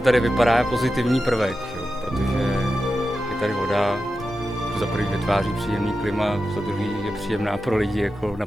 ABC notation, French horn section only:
X:1
M:3/4
L:1/8
Q:1/4=86
K:Cm
V:1 name="French horn section"
G A, G F G E | F2 B A A F- | F2 D F3- | F2 G =B ^D z |]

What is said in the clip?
tady vypadá, pozitivní prvek, jo? protože je tady voda, za prvý vytváří příjemný klima, za druhý je příjemná pro lidi jako na